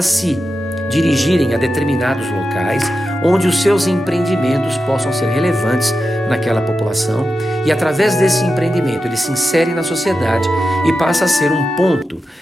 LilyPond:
<<
  \new Staff \with { instrumentName = "Clarinet" } { \time 4/4 \key fis \minor \tempo 4 = 60 cis''4. a''8 gis''4 eis''8. d''16 | e''4 d''4 cis''8 e''16 r16 fis''4 | gis''8 fis''4. b''4 a''4 | }
  \new Staff \with { instrumentName = "Clarinet" } { \time 4/4 \key fis \minor a'4 gis'8 fis'8 eis'4 cis'4 | cis'8 e'8 fis'8 gis'8 a'2~ | a'8 r8 fis'4 e'8 d'8 e'8 d'8 | }
  \new Staff \with { instrumentName = "Tenor saxophone" } { \time 4/4 \key fis \minor a4 b4 cis'4 cis'4 | fis'2 fis'8. r16 fis'4 | b16 d'16 fis'16 a'16 fis'16 d'16 b16 d'16 fis'16 a'16 fis'16 d'16 b16 d'16 fis'16 a'16 | }
  \new Staff \with { instrumentName = "Bass clarinet" } { \clef bass \time 4/4 \key fis \minor fis,2 gis,2 | a,1 | b,4 r4 fis,4 r4 | }
>>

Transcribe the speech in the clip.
se dirigirem a determinados locais onde os seus empreendimentos possam ser relevantes naquela população e através desse empreendimento ele se insere na sociedade e passa a ser um ponto